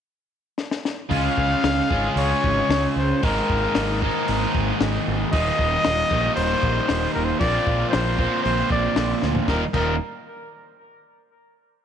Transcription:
0.58 snare medium
0.71 snare medium
0.85 snare medium
1.09 1.27 C#2 medium
1.09 1.88 C#3 medium
1.09 1.92 G#3 medium
1.09 1.89 C#4 medium
1.09 1.89 F4 medium
1.09 1.90 G#4 medium
1.09 2.13 F5 loud
1.09 kick loud
1.09 open hi-hat medium
1.38 1.54 C#2 medium
1.38 kick medium
1.64 1.80 C#2 medium
1.64 snare loud
1.64 open hi-hat medium
1.90 2.07 G#1 medium
1.90 3.22 C#3 medium
1.90 3.21 G#3 medium
1.90 3.21 C#4 medium
1.90 3.21 F4 medium
1.90 3.20 G#4 medium
1.90 kick medium
2.16 2.32 C#2 medium
2.16 2.92 C#5 loud
2.16 open hi-hat medium
2.44 2.60 G#1 medium
2.44 kick medium
2.69 2.85 C#2 medium
2.69 snare loud
2.69 open hi-hat medium
2.96 3.12 C#2 medium
2.96 3.26 C5 medium
3.22 3.39 G#1 medium
3.22 3.99 G#2 medium
3.22 4.00 D#3 medium
3.22 4.00 G#3 medium
3.22 4.02 A#3 medium
3.22 4.02 D#4 medium
3.22 4.02 A#4 medium
3.22 kick loud
3.22 open hi-hat medium
3.50 3.66 G#1 medium
3.50 kick medium
3.75 4.08 G#1 medium
3.75 snare loud
3.75 open hi-hat medium
4.02 5.32 G#2 medium
4.02 5.32 D#3 medium
4.02 5.32 G#3 medium
4.02 5.34 A#3 medium
4.02 5.31 D#4 medium
4.02 4.51 A#4 medium
4.02 kick medium
4.28 4.45 G#1 loud
4.28 open hi-hat soft
4.55 4.71 G#1 medium
4.55 kick medium
4.81 4.97 G#1 medium
4.81 snare loud
4.81 open hi-hat soft
5.08 5.23 G#1 medium
5.32 5.49 D#1 medium
5.32 6.09 D#2 medium
5.32 6.09 A#2 loud
5.32 6.09 D#3 medium
5.32 6.10 G3 medium
5.32 6.11 A#3 loud
5.32 6.09 D#4 loud
5.32 6.32 D#5 loud
5.32 kick loud
5.32 open hi-hat medium
5.59 5.75 D#1 medium
5.59 kick medium
5.85 6.02 D#1 medium
5.85 snare loud
5.85 open hi-hat medium
6.10 6.27 A#1 medium
6.10 7.40 D#2 medium
6.10 7.38 A#2 medium
6.10 7.40 D#3 medium
6.10 7.39 G3 medium
6.10 7.41 A#3 medium
6.10 7.39 D#4 medium
6.10 kick medium
6.35 6.53 D#1 loud
6.35 7.10 C5 loud
6.35 open hi-hat medium
6.63 6.79 A#1 medium
6.63 kick medium
6.89 7.05 D#1 medium
6.89 snare loud
6.89 open hi-hat medium
7.14 7.32 D#1 medium
7.14 7.26 A#4 medium
7.25 7.39 C5 medium
7.39 7.57 A#1 loud
7.39 8.16 A#2 medium
7.39 8.16 F3 medium
7.39 8.17 A#3 medium
7.39 8.17 C4 medium
7.39 8.16 F4 loud
7.39 7.88 D5 medium
7.39 kick loud
7.39 open hi-hat medium
7.67 7.83 A#1 medium
7.67 kick medium
7.90 8.39 C5 medium
7.90 snare loud
7.90 open hi-hat medium
7.94 8.26 A#1 medium
8.17 9.46 A#2 medium
8.17 9.47 F3 medium
8.17 9.47 A#3 medium
8.17 9.46 C4 medium
8.17 9.46 F4 medium
8.17 kick medium
8.42 8.61 A#1 loud
8.42 8.67 C5 medium
8.42 open hi-hat soft
8.70 8.87 A#1 medium
8.70 9.19 D5 medium
8.70 kick medium
8.96 9.12 A#1 medium
8.96 snare loud
8.96 open hi-hat medium
9.22 9.39 D2 medium
9.22 snare medium
9.35 floor tom medium
9.48 9.62 D#1 medium
9.48 9.63 D#2 medium
9.48 9.63 A#2 loud
9.48 9.63 D#3 loud
9.48 9.64 G3 medium
9.48 9.64 A#3 loud
9.48 9.64 D#4 medium
9.48 9.63 A#4 medium
9.48 kick loud
9.48 snare medium
9.73 9.98 D#1 medium
9.73 9.94 D#2 loud
9.73 9.94 A#2 loud
9.73 9.94 D#3 medium
9.73 9.94 G3 loud
9.73 9.95 A#3 loud
9.73 9.95 D#4 loud
9.73 9.98 A#4 medium
9.73 kick loud
9.73 crash medium

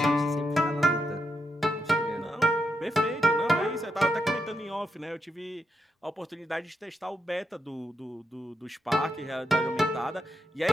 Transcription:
0.00 3.19 D3 soft
0.00 2.46 D4 medium
0.56 0.89 E4 medium
0.83 3.01 F4 medium
1.63 1.95 A4 medium
1.89 2.42 A#4 medium
2.42 3.02 A#4 medium
2.96 3.29 A4 medium
3.23 3.56 A#4 medium
3.50 4.07 A4 medium
4.01 5.85 A#4 medium
4.27 7.68 D5 medium
8.92 9.57 A4 medium
9.51 9.85 A#4 medium
9.79 10.68 A4 medium
10.68 10.71 A4 medium

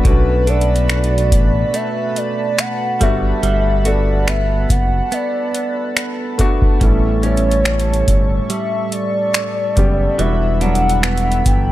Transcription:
0.00 0.89 B3 medium
0.00 0.47 D4 medium
0.00 6.77 B5 medium
0.04 1.33 B1 loud
0.04 3.10 B2 medium
0.04 0.45 A3 medium
0.04 0.45 C#4 medium
0.04 0.46 D4 medium
0.04 2.98 F#4 medium
0.04 0.46 F#4 medium
0.04 2.98 B4 medium
0.04 0.50 B4 medium
0.04 10.15 A5 medium
0.04 kick loud
0.04 closed hi-hat medium
0.47 2.07 A3 medium
0.47 2.07 B3 medium
0.47 3.85 D4 medium
0.47 2.08 D4 medium
0.47 2.09 A4 medium
0.47 1.77 D5 loud
0.47 closed hi-hat soft
0.61 closed hi-hat soft
0.76 closed hi-hat soft
0.89 1.74 A3 medium
0.89 finger snap loud
0.89 closed hi-hat soft
1.04 closed hi-hat soft
1.18 closed hi-hat soft
1.32 1.64 A1 medium
1.32 kick loud
1.32 closed hi-hat medium
1.74 3.46 A3 medium
1.74 2.19 E5 loud
1.74 closed hi-hat medium
2.16 2.61 D5 loud
2.16 closed hi-hat medium
2.58 3.03 F#5 loud
2.58 finger snap loud
2.58 closed hi-hat medium
3.00 3.33 G1 loud
3.00 3.43 G3 medium
3.00 3.80 A3 medium
3.00 3.81 B3 medium
3.00 3.81 D4 medium
3.00 3.82 F#4 medium
3.00 11.72 A4 medium
3.00 3.88 E5 loud
3.00 6.77 F#5 medium
3.00 kick medium
3.00 closed hi-hat medium
3.43 4.66 G1 loud
3.43 6.84 G3 medium
3.43 closed hi-hat medium
3.85 5.45 A3 medium
3.85 5.46 B3 medium
3.85 5.46 D4 medium
3.85 6.90 F#4 medium
3.85 5.46 A4 medium
3.85 4.30 D5 loud
3.85 closed hi-hat medium
4.27 5.11 B3 medium
4.27 4.72 E5 loud
4.27 finger snap loud
4.27 closed hi-hat medium
4.70 5.02 F#1 medium
4.70 5.15 F#5 loud
4.70 kick medium
4.70 closed hi-hat medium
5.12 6.90 B3 medium
5.12 6.39 D5 medium
5.12 closed hi-hat medium
5.54 closed hi-hat medium
5.97 finger snap loud
5.97 closed hi-hat medium
6.38 6.78 A3 medium
6.38 6.79 B3 medium
6.38 6.79 D4 medium
6.38 6.80 F#4 medium
6.38 kick medium
6.38 closed hi-hat medium
6.62 kick medium
6.80 8.04 A1 loud
6.80 10.19 A2 medium
6.80 7.21 G3 medium
6.80 7.21 B3 medium
6.80 7.22 C#4 medium
6.80 7.22 E4 medium
6.80 7.25 A4 medium
6.80 11.72 E5 medium
6.80 10.15 C#6 medium
6.80 kick loud
6.80 closed hi-hat medium
7.22 8.83 G3 medium
7.22 8.83 B3 medium
7.22 10.28 C#4 medium
7.22 8.84 C#4 medium
7.22 8.84 E4 medium
7.22 8.50 C#5 loud
7.22 closed hi-hat soft
7.37 closed hi-hat soft
7.51 closed hi-hat medium
7.65 8.50 G3 medium
7.65 finger snap loud
7.65 closed hi-hat soft
7.80 closed hi-hat soft
7.94 closed hi-hat soft
8.08 8.40 G1 loud
8.08 kick medium
8.08 closed hi-hat medium
8.50 10.19 G3 medium
8.50 8.95 E5 medium
8.50 closed hi-hat medium
8.92 10.21 D5 loud
8.92 closed hi-hat medium
9.34 finger snap loud
9.34 closed hi-hat medium
9.76 10.09 F#1 medium
9.76 10.17 C#3 medium
9.76 10.16 G3 medium
9.76 10.17 B3 medium
9.76 10.18 G4 medium
9.76 kick medium
9.76 closed hi-hat medium
10.18 11.42 E1 loud
10.18 11.72 E3 medium
10.18 10.59 G3 medium
10.18 10.59 B3 medium
10.18 10.59 D4 medium
10.18 10.60 F#4 medium
10.18 10.61 E5 loud
10.18 11.72 B5 medium
10.18 closed hi-hat medium
10.60 11.72 F#3 medium
10.60 11.72 G3 medium
10.60 11.72 B3 medium
10.60 11.72 D4 medium
10.60 11.42 F#5 loud
10.60 closed hi-hat soft
10.75 closed hi-hat soft
10.89 closed hi-hat soft
11.03 11.72 B3 medium
11.03 finger snap loud
11.03 closed hi-hat medium
11.17 closed hi-hat soft
11.32 closed hi-hat soft
11.46 11.72 G1 medium
11.46 11.72 G5 loud
11.46 kick medium
11.46 closed hi-hat medium

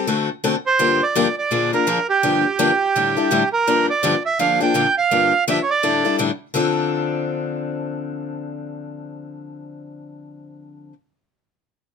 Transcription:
0.07 0.28 D3 medium
0.07 0.28 A3 medium
0.07 0.28 C4 medium
0.07 0.28 F#4 medium
0.07 0.29 A4 medium
0.44 0.55 D3 medium
0.44 0.55 A3 medium
0.44 0.55 C4 medium
0.44 0.55 F#4 medium
0.44 0.55 A4 medium
0.66 1.03 C5 medium
0.79 1.00 G2 medium
0.79 1.00 D3 medium
0.79 1.00 F3 medium
0.79 1.00 A#3 medium
0.79 1.00 D4 medium
0.79 1.00 G4 medium
1.03 1.36 D5 medium
1.15 1.26 G2 medium
1.15 1.26 D3 medium
1.15 1.27 F3 medium
1.15 1.27 A#3 medium
1.15 1.27 D4 medium
1.15 1.27 G4 medium
1.38 1.71 D5 medium
1.51 1.72 A#2 medium
1.51 1.72 D3 medium
1.51 1.72 F3 medium
1.51 1.72 A#3 medium
1.51 1.72 D4 medium
1.51 1.72 G#4 medium
1.73 1.86 F3 soft
1.73 1.86 A#3 soft
1.73 1.86 D4 soft
1.73 1.86 G#4 soft
1.73 2.07 A#4 medium
1.87 1.98 A#2 medium
1.87 1.98 D3 medium
1.87 1.98 F3 medium
1.87 1.98 A#3 medium
1.87 1.98 D4 medium
1.87 1.98 G#4 medium
2.09 3.49 G4 medium
2.23 2.44 G2 medium
2.23 2.44 D3 medium
2.23 2.44 F3 medium
2.23 2.44 A#3 medium
2.23 2.44 D4 medium
2.23 2.44 G4 medium
2.59 2.70 G2 medium
2.59 2.70 D3 medium
2.59 2.70 F3 medium
2.59 2.70 A#3 medium
2.59 2.70 D4 medium
2.59 2.70 G4 medium
2.96 3.16 A2 medium
2.96 3.16 D3 medium
2.96 3.16 G3 medium
2.96 3.16 D4 medium
2.96 3.16 E4 medium
2.96 3.15 A4 medium
3.17 3.30 G3 soft
3.17 3.31 D4 soft
3.17 3.30 E4 medium
3.17 3.31 A4 medium
3.31 3.42 A2 medium
3.31 3.42 D3 medium
3.31 3.42 G3 medium
3.31 3.42 D4 medium
3.31 3.42 E4 medium
3.31 3.43 A4 medium
3.53 3.86 A#4 medium
3.67 3.88 G2 medium
3.67 3.88 D3 medium
3.67 3.88 F3 medium
3.67 3.88 A#3 medium
3.67 3.88 D4 medium
3.67 3.88 G4 medium
3.90 4.23 D5 medium
4.03 4.14 G2 medium
4.03 4.14 D3 medium
4.03 4.14 F3 medium
4.03 4.14 A#3 medium
4.03 4.14 D4 medium
4.03 4.14 G4 medium
4.26 4.39 E5 medium
4.39 4.60 A#2 medium
4.39 4.60 D3 medium
4.39 4.60 F3 medium
4.39 4.60 A#3 medium
4.39 4.60 D4 medium
4.39 4.59 G#4 medium
4.39 4.59 F5 medium
4.60 4.74 F3 soft
4.60 4.74 A#3 soft
4.60 4.74 D4 soft
4.60 4.74 G#4 medium
4.60 4.95 G5 loud
4.74 4.86 A#2 medium
4.74 4.86 D3 medium
4.74 4.86 F3 medium
4.74 4.86 A#3 medium
4.74 4.86 D4 medium
4.74 4.86 G#4 medium
4.98 5.44 F5 medium
5.11 5.32 G2 medium
5.11 5.32 D3 medium
5.11 5.32 F3 medium
5.11 5.32 A#3 medium
5.11 5.32 D4 medium
5.11 5.32 G4 medium
5.47 5.58 G2 medium
5.47 5.58 D3 medium
5.47 5.58 F3 medium
5.47 5.58 A#3 medium
5.47 5.58 D4 medium
5.47 5.58 G4 medium
5.47 5.62 E5 medium
5.63 5.70 C#5 medium
5.70 6.16 D5 medium
5.83 6.03 A2 medium
5.83 6.04 D3 medium
5.83 6.04 G3 medium
5.83 6.04 D4 medium
5.83 6.04 E4 medium
5.83 6.03 A4 medium
6.05 6.18 G3 soft
6.05 6.18 D4 soft
6.05 6.18 E4 soft
6.05 6.18 A4 soft
6.19 6.30 A2 medium
6.19 6.30 D3 medium
6.19 6.30 G3 medium
6.19 6.30 D4 medium
6.19 6.30 E4 medium
6.19 6.30 A4 medium
6.54 10.92 D3 medium
6.54 10.93 F3 medium
6.54 10.93 C4 medium
6.54 10.93 D4 medium
6.54 10.93 A4 medium

